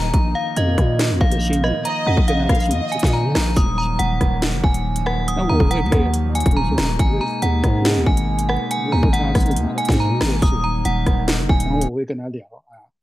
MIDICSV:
0, 0, Header, 1, 6, 480
1, 0, Start_track
1, 0, Key_signature, -6, "minor"
1, 0, Tempo, 428571
1, 152, Time_signature, 4, 2, 24, 8
1, 13324, End_track
2, 0, Start_track
2, 0, Title_t, "Synth bell"
2, 0, Program_c, 0, 98
2, 0, Note_on_c, 0, 82, 80
2, 142, Note_off_c, 0, 82, 0
2, 154, Note_on_c, 0, 82, 81
2, 379, Note_off_c, 0, 82, 0
2, 393, Note_on_c, 0, 77, 84
2, 618, Note_off_c, 0, 77, 0
2, 640, Note_on_c, 0, 75, 87
2, 1088, Note_off_c, 0, 75, 0
2, 1354, Note_on_c, 0, 77, 87
2, 1805, Note_off_c, 0, 77, 0
2, 1836, Note_on_c, 0, 75, 79
2, 2060, Note_off_c, 0, 75, 0
2, 2074, Note_on_c, 0, 82, 86
2, 2299, Note_off_c, 0, 82, 0
2, 2322, Note_on_c, 0, 78, 76
2, 2543, Note_off_c, 0, 78, 0
2, 2553, Note_on_c, 0, 77, 92
2, 3004, Note_off_c, 0, 77, 0
2, 3267, Note_on_c, 0, 80, 80
2, 3495, Note_off_c, 0, 80, 0
2, 3509, Note_on_c, 0, 82, 76
2, 3736, Note_off_c, 0, 82, 0
2, 3758, Note_on_c, 0, 82, 76
2, 3981, Note_off_c, 0, 82, 0
2, 3995, Note_on_c, 0, 87, 80
2, 4219, Note_off_c, 0, 87, 0
2, 4233, Note_on_c, 0, 82, 83
2, 4458, Note_off_c, 0, 82, 0
2, 4468, Note_on_c, 0, 78, 88
2, 4922, Note_off_c, 0, 78, 0
2, 5196, Note_on_c, 0, 80, 84
2, 5646, Note_off_c, 0, 80, 0
2, 5668, Note_on_c, 0, 78, 80
2, 5896, Note_off_c, 0, 78, 0
2, 5914, Note_on_c, 0, 87, 93
2, 6139, Note_off_c, 0, 87, 0
2, 6154, Note_on_c, 0, 82, 82
2, 6379, Note_off_c, 0, 82, 0
2, 6393, Note_on_c, 0, 78, 85
2, 6844, Note_off_c, 0, 78, 0
2, 7114, Note_on_c, 0, 80, 79
2, 7339, Note_off_c, 0, 80, 0
2, 7353, Note_on_c, 0, 82, 82
2, 7578, Note_off_c, 0, 82, 0
2, 7596, Note_on_c, 0, 82, 73
2, 7820, Note_off_c, 0, 82, 0
2, 7838, Note_on_c, 0, 80, 86
2, 8061, Note_off_c, 0, 80, 0
2, 8074, Note_on_c, 0, 82, 83
2, 8299, Note_off_c, 0, 82, 0
2, 8315, Note_on_c, 0, 78, 79
2, 8765, Note_off_c, 0, 78, 0
2, 9033, Note_on_c, 0, 80, 82
2, 9484, Note_off_c, 0, 80, 0
2, 9506, Note_on_c, 0, 78, 74
2, 9734, Note_off_c, 0, 78, 0
2, 9756, Note_on_c, 0, 80, 91
2, 9980, Note_off_c, 0, 80, 0
2, 9994, Note_on_c, 0, 82, 78
2, 10219, Note_off_c, 0, 82, 0
2, 10226, Note_on_c, 0, 78, 90
2, 10680, Note_off_c, 0, 78, 0
2, 10951, Note_on_c, 0, 80, 86
2, 11177, Note_off_c, 0, 80, 0
2, 11201, Note_on_c, 0, 82, 79
2, 11422, Note_off_c, 0, 82, 0
2, 11437, Note_on_c, 0, 82, 76
2, 11660, Note_off_c, 0, 82, 0
2, 11678, Note_on_c, 0, 87, 89
2, 11901, Note_off_c, 0, 87, 0
2, 11914, Note_on_c, 0, 82, 84
2, 12139, Note_off_c, 0, 82, 0
2, 12155, Note_on_c, 0, 78, 89
2, 12605, Note_off_c, 0, 78, 0
2, 12875, Note_on_c, 0, 80, 77
2, 13324, Note_off_c, 0, 80, 0
2, 13324, End_track
3, 0, Start_track
3, 0, Title_t, "Violin section"
3, 0, Program_c, 1, 48
3, 2075, Note_on_c, 1, 75, 111
3, 2751, Note_off_c, 1, 75, 0
3, 2791, Note_on_c, 1, 77, 91
3, 3020, Note_off_c, 1, 77, 0
3, 3032, Note_on_c, 1, 75, 95
3, 3484, Note_off_c, 1, 75, 0
3, 13324, End_track
4, 0, Start_track
4, 0, Title_t, "Pipe organ"
4, 0, Program_c, 2, 19
4, 0, Note_on_c, 2, 51, 70
4, 0, Note_on_c, 2, 54, 64
4, 0, Note_on_c, 2, 63, 79
4, 114, Note_off_c, 2, 54, 0
4, 153, Note_on_c, 2, 53, 65
4, 153, Note_on_c, 2, 58, 64
4, 3948, Note_off_c, 2, 51, 0
4, 3948, Note_off_c, 2, 63, 0
4, 3954, Note_off_c, 2, 58, 0
4, 3955, Note_off_c, 2, 53, 0
4, 3993, Note_on_c, 2, 54, 64
4, 3993, Note_on_c, 2, 58, 63
4, 3994, Note_on_c, 2, 51, 71
4, 3994, Note_on_c, 2, 53, 80
4, 7795, Note_off_c, 2, 51, 0
4, 7795, Note_off_c, 2, 53, 0
4, 7795, Note_off_c, 2, 54, 0
4, 7795, Note_off_c, 2, 58, 0
4, 7833, Note_on_c, 2, 47, 73
4, 7833, Note_on_c, 2, 56, 62
4, 7833, Note_on_c, 2, 58, 64
4, 7833, Note_on_c, 2, 63, 76
4, 11635, Note_off_c, 2, 47, 0
4, 11635, Note_off_c, 2, 56, 0
4, 11635, Note_off_c, 2, 63, 0
4, 11673, Note_on_c, 2, 51, 68
4, 11673, Note_on_c, 2, 63, 79
4, 11674, Note_on_c, 2, 54, 63
4, 13324, Note_off_c, 2, 51, 0
4, 13324, Note_off_c, 2, 54, 0
4, 13324, Note_off_c, 2, 58, 0
4, 13324, Note_off_c, 2, 63, 0
4, 13324, End_track
5, 0, Start_track
5, 0, Title_t, "808-style bass"
5, 0, Program_c, 3, 38
5, 0, Note_on_c, 3, 27, 107
5, 143, Note_off_c, 3, 27, 0
5, 153, Note_on_c, 3, 34, 111
5, 383, Note_off_c, 3, 34, 0
5, 633, Note_on_c, 3, 41, 107
5, 863, Note_off_c, 3, 41, 0
5, 873, Note_on_c, 3, 46, 111
5, 1232, Note_on_c, 3, 41, 100
5, 1249, Note_off_c, 3, 46, 0
5, 1346, Note_off_c, 3, 41, 0
5, 1352, Note_on_c, 3, 34, 106
5, 1929, Note_off_c, 3, 34, 0
5, 2313, Note_on_c, 3, 41, 107
5, 2428, Note_off_c, 3, 41, 0
5, 2434, Note_on_c, 3, 34, 99
5, 2779, Note_off_c, 3, 34, 0
5, 2793, Note_on_c, 3, 34, 113
5, 3033, Note_on_c, 3, 41, 99
5, 3050, Note_off_c, 3, 34, 0
5, 3147, Note_off_c, 3, 41, 0
5, 3393, Note_on_c, 3, 46, 107
5, 3633, Note_on_c, 3, 50, 101
5, 3650, Note_off_c, 3, 46, 0
5, 3747, Note_off_c, 3, 50, 0
5, 3753, Note_on_c, 3, 34, 109
5, 3983, Note_off_c, 3, 34, 0
5, 3993, Note_on_c, 3, 27, 114
5, 4454, Note_off_c, 3, 27, 0
5, 4473, Note_on_c, 3, 27, 105
5, 4703, Note_off_c, 3, 27, 0
5, 4713, Note_on_c, 3, 27, 109
5, 5073, Note_on_c, 3, 30, 100
5, 5089, Note_off_c, 3, 27, 0
5, 5187, Note_off_c, 3, 30, 0
5, 5192, Note_on_c, 3, 27, 106
5, 5913, Note_on_c, 3, 26, 101
5, 5930, Note_off_c, 3, 27, 0
5, 6141, Note_off_c, 3, 26, 0
5, 6152, Note_on_c, 3, 39, 107
5, 6268, Note_off_c, 3, 39, 0
5, 6273, Note_on_c, 3, 27, 108
5, 6512, Note_on_c, 3, 39, 101
5, 6529, Note_off_c, 3, 27, 0
5, 6626, Note_off_c, 3, 39, 0
5, 6633, Note_on_c, 3, 39, 107
5, 7209, Note_off_c, 3, 39, 0
5, 7233, Note_on_c, 3, 27, 109
5, 7473, Note_on_c, 3, 39, 103
5, 7489, Note_off_c, 3, 27, 0
5, 7587, Note_off_c, 3, 39, 0
5, 7593, Note_on_c, 3, 27, 105
5, 7823, Note_off_c, 3, 27, 0
5, 7833, Note_on_c, 3, 32, 111
5, 8063, Note_off_c, 3, 32, 0
5, 8313, Note_on_c, 3, 39, 108
5, 8543, Note_off_c, 3, 39, 0
5, 8552, Note_on_c, 3, 44, 113
5, 8913, Note_on_c, 3, 39, 101
5, 8930, Note_off_c, 3, 44, 0
5, 9027, Note_off_c, 3, 39, 0
5, 9032, Note_on_c, 3, 32, 103
5, 9608, Note_off_c, 3, 32, 0
5, 9993, Note_on_c, 3, 39, 110
5, 10108, Note_off_c, 3, 39, 0
5, 10113, Note_on_c, 3, 32, 99
5, 10458, Note_off_c, 3, 32, 0
5, 10473, Note_on_c, 3, 32, 109
5, 10713, Note_on_c, 3, 39, 99
5, 10730, Note_off_c, 3, 32, 0
5, 10827, Note_off_c, 3, 39, 0
5, 11073, Note_on_c, 3, 44, 109
5, 11313, Note_on_c, 3, 47, 101
5, 11329, Note_off_c, 3, 44, 0
5, 11427, Note_off_c, 3, 47, 0
5, 11433, Note_on_c, 3, 32, 106
5, 11663, Note_off_c, 3, 32, 0
5, 11673, Note_on_c, 3, 27, 111
5, 12134, Note_off_c, 3, 27, 0
5, 12152, Note_on_c, 3, 27, 109
5, 12383, Note_off_c, 3, 27, 0
5, 12393, Note_on_c, 3, 27, 111
5, 12753, Note_on_c, 3, 30, 101
5, 12770, Note_off_c, 3, 27, 0
5, 12867, Note_off_c, 3, 30, 0
5, 12872, Note_on_c, 3, 27, 107
5, 13324, Note_off_c, 3, 27, 0
5, 13324, End_track
6, 0, Start_track
6, 0, Title_t, "Drums"
6, 153, Note_on_c, 9, 36, 127
6, 153, Note_on_c, 9, 42, 78
6, 265, Note_off_c, 9, 36, 0
6, 265, Note_off_c, 9, 42, 0
6, 633, Note_on_c, 9, 42, 68
6, 745, Note_off_c, 9, 42, 0
6, 873, Note_on_c, 9, 36, 85
6, 873, Note_on_c, 9, 37, 89
6, 873, Note_on_c, 9, 42, 54
6, 985, Note_off_c, 9, 36, 0
6, 985, Note_off_c, 9, 37, 0
6, 985, Note_off_c, 9, 42, 0
6, 1112, Note_on_c, 9, 38, 127
6, 1113, Note_on_c, 9, 42, 87
6, 1224, Note_off_c, 9, 38, 0
6, 1225, Note_off_c, 9, 42, 0
6, 1352, Note_on_c, 9, 36, 108
6, 1464, Note_off_c, 9, 36, 0
6, 1473, Note_on_c, 9, 42, 89
6, 1585, Note_off_c, 9, 42, 0
6, 1713, Note_on_c, 9, 42, 75
6, 1825, Note_off_c, 9, 42, 0
6, 1833, Note_on_c, 9, 37, 92
6, 1945, Note_off_c, 9, 37, 0
6, 2073, Note_on_c, 9, 42, 75
6, 2185, Note_off_c, 9, 42, 0
6, 2433, Note_on_c, 9, 36, 90
6, 2545, Note_off_c, 9, 36, 0
6, 2553, Note_on_c, 9, 42, 68
6, 2665, Note_off_c, 9, 42, 0
6, 2793, Note_on_c, 9, 36, 85
6, 2793, Note_on_c, 9, 37, 89
6, 2793, Note_on_c, 9, 42, 54
6, 2853, Note_off_c, 9, 42, 0
6, 2853, Note_on_c, 9, 42, 46
6, 2905, Note_off_c, 9, 36, 0
6, 2905, Note_off_c, 9, 37, 0
6, 2913, Note_off_c, 9, 42, 0
6, 2913, Note_on_c, 9, 42, 39
6, 2973, Note_off_c, 9, 42, 0
6, 2973, Note_on_c, 9, 42, 33
6, 3033, Note_off_c, 9, 42, 0
6, 3033, Note_on_c, 9, 42, 88
6, 3145, Note_off_c, 9, 42, 0
6, 3273, Note_on_c, 9, 42, 43
6, 3353, Note_off_c, 9, 42, 0
6, 3353, Note_on_c, 9, 42, 58
6, 3393, Note_on_c, 9, 36, 86
6, 3393, Note_on_c, 9, 38, 70
6, 3433, Note_off_c, 9, 42, 0
6, 3433, Note_on_c, 9, 42, 71
6, 3505, Note_off_c, 9, 36, 0
6, 3505, Note_off_c, 9, 38, 0
6, 3545, Note_off_c, 9, 42, 0
6, 3753, Note_on_c, 9, 46, 54
6, 3754, Note_on_c, 9, 37, 93
6, 3754, Note_on_c, 9, 38, 110
6, 3865, Note_off_c, 9, 46, 0
6, 3866, Note_off_c, 9, 37, 0
6, 3866, Note_off_c, 9, 38, 0
6, 3993, Note_on_c, 9, 36, 123
6, 3993, Note_on_c, 9, 42, 77
6, 4105, Note_off_c, 9, 36, 0
6, 4105, Note_off_c, 9, 42, 0
6, 4473, Note_on_c, 9, 42, 68
6, 4585, Note_off_c, 9, 42, 0
6, 4713, Note_on_c, 9, 36, 85
6, 4713, Note_on_c, 9, 37, 89
6, 4713, Note_on_c, 9, 42, 53
6, 4825, Note_off_c, 9, 36, 0
6, 4825, Note_off_c, 9, 37, 0
6, 4825, Note_off_c, 9, 42, 0
6, 4952, Note_on_c, 9, 38, 127
6, 4953, Note_on_c, 9, 42, 89
6, 5064, Note_off_c, 9, 38, 0
6, 5065, Note_off_c, 9, 42, 0
6, 5192, Note_on_c, 9, 36, 104
6, 5304, Note_off_c, 9, 36, 0
6, 5313, Note_on_c, 9, 42, 88
6, 5425, Note_off_c, 9, 42, 0
6, 5553, Note_on_c, 9, 42, 75
6, 5665, Note_off_c, 9, 42, 0
6, 5673, Note_on_c, 9, 37, 96
6, 5785, Note_off_c, 9, 37, 0
6, 5913, Note_on_c, 9, 42, 79
6, 6025, Note_off_c, 9, 42, 0
6, 6273, Note_on_c, 9, 36, 91
6, 6385, Note_off_c, 9, 36, 0
6, 6393, Note_on_c, 9, 42, 69
6, 6505, Note_off_c, 9, 42, 0
6, 6633, Note_on_c, 9, 36, 84
6, 6633, Note_on_c, 9, 37, 90
6, 6633, Note_on_c, 9, 42, 53
6, 6745, Note_off_c, 9, 36, 0
6, 6745, Note_off_c, 9, 37, 0
6, 6745, Note_off_c, 9, 42, 0
6, 6873, Note_on_c, 9, 42, 91
6, 6985, Note_off_c, 9, 42, 0
6, 7113, Note_on_c, 9, 42, 68
6, 7173, Note_off_c, 9, 42, 0
6, 7173, Note_on_c, 9, 42, 60
6, 7233, Note_off_c, 9, 42, 0
6, 7233, Note_on_c, 9, 36, 89
6, 7233, Note_on_c, 9, 42, 52
6, 7293, Note_off_c, 9, 42, 0
6, 7293, Note_on_c, 9, 42, 43
6, 7345, Note_off_c, 9, 36, 0
6, 7405, Note_off_c, 9, 42, 0
6, 7593, Note_on_c, 9, 37, 95
6, 7593, Note_on_c, 9, 38, 117
6, 7593, Note_on_c, 9, 42, 76
6, 7705, Note_off_c, 9, 37, 0
6, 7705, Note_off_c, 9, 38, 0
6, 7705, Note_off_c, 9, 42, 0
6, 7833, Note_on_c, 9, 36, 126
6, 7833, Note_on_c, 9, 42, 76
6, 7945, Note_off_c, 9, 36, 0
6, 7945, Note_off_c, 9, 42, 0
6, 8313, Note_on_c, 9, 42, 68
6, 8425, Note_off_c, 9, 42, 0
6, 8553, Note_on_c, 9, 36, 85
6, 8553, Note_on_c, 9, 37, 94
6, 8553, Note_on_c, 9, 42, 54
6, 8665, Note_off_c, 9, 36, 0
6, 8665, Note_off_c, 9, 37, 0
6, 8665, Note_off_c, 9, 42, 0
6, 8792, Note_on_c, 9, 38, 125
6, 8792, Note_on_c, 9, 42, 88
6, 8904, Note_off_c, 9, 38, 0
6, 8904, Note_off_c, 9, 42, 0
6, 9032, Note_on_c, 9, 36, 110
6, 9144, Note_off_c, 9, 36, 0
6, 9153, Note_on_c, 9, 42, 92
6, 9265, Note_off_c, 9, 42, 0
6, 9393, Note_on_c, 9, 42, 76
6, 9505, Note_off_c, 9, 42, 0
6, 9513, Note_on_c, 9, 37, 93
6, 9625, Note_off_c, 9, 37, 0
6, 9753, Note_on_c, 9, 42, 79
6, 9865, Note_off_c, 9, 42, 0
6, 10113, Note_on_c, 9, 36, 93
6, 10225, Note_off_c, 9, 36, 0
6, 10233, Note_on_c, 9, 42, 67
6, 10345, Note_off_c, 9, 42, 0
6, 10472, Note_on_c, 9, 36, 86
6, 10473, Note_on_c, 9, 37, 90
6, 10473, Note_on_c, 9, 42, 54
6, 10533, Note_off_c, 9, 42, 0
6, 10533, Note_on_c, 9, 42, 47
6, 10584, Note_off_c, 9, 36, 0
6, 10585, Note_off_c, 9, 37, 0
6, 10593, Note_off_c, 9, 42, 0
6, 10593, Note_on_c, 9, 42, 40
6, 10652, Note_off_c, 9, 42, 0
6, 10652, Note_on_c, 9, 42, 31
6, 10712, Note_off_c, 9, 42, 0
6, 10712, Note_on_c, 9, 42, 90
6, 10824, Note_off_c, 9, 42, 0
6, 10952, Note_on_c, 9, 42, 43
6, 11032, Note_off_c, 9, 42, 0
6, 11032, Note_on_c, 9, 42, 57
6, 11072, Note_on_c, 9, 38, 72
6, 11073, Note_on_c, 9, 36, 85
6, 11112, Note_off_c, 9, 42, 0
6, 11112, Note_on_c, 9, 42, 74
6, 11184, Note_off_c, 9, 38, 0
6, 11185, Note_off_c, 9, 36, 0
6, 11224, Note_off_c, 9, 42, 0
6, 11432, Note_on_c, 9, 46, 56
6, 11433, Note_on_c, 9, 37, 97
6, 11433, Note_on_c, 9, 38, 117
6, 11544, Note_off_c, 9, 46, 0
6, 11545, Note_off_c, 9, 37, 0
6, 11545, Note_off_c, 9, 38, 0
6, 11672, Note_on_c, 9, 42, 78
6, 11673, Note_on_c, 9, 36, 127
6, 11784, Note_off_c, 9, 42, 0
6, 11785, Note_off_c, 9, 36, 0
6, 12152, Note_on_c, 9, 42, 69
6, 12264, Note_off_c, 9, 42, 0
6, 12393, Note_on_c, 9, 36, 86
6, 12393, Note_on_c, 9, 37, 91
6, 12393, Note_on_c, 9, 42, 52
6, 12505, Note_off_c, 9, 36, 0
6, 12505, Note_off_c, 9, 37, 0
6, 12505, Note_off_c, 9, 42, 0
6, 12632, Note_on_c, 9, 38, 127
6, 12633, Note_on_c, 9, 42, 89
6, 12744, Note_off_c, 9, 38, 0
6, 12745, Note_off_c, 9, 42, 0
6, 12872, Note_on_c, 9, 36, 108
6, 12984, Note_off_c, 9, 36, 0
6, 12993, Note_on_c, 9, 42, 92
6, 13105, Note_off_c, 9, 42, 0
6, 13232, Note_on_c, 9, 42, 79
6, 13324, Note_off_c, 9, 42, 0
6, 13324, End_track
0, 0, End_of_file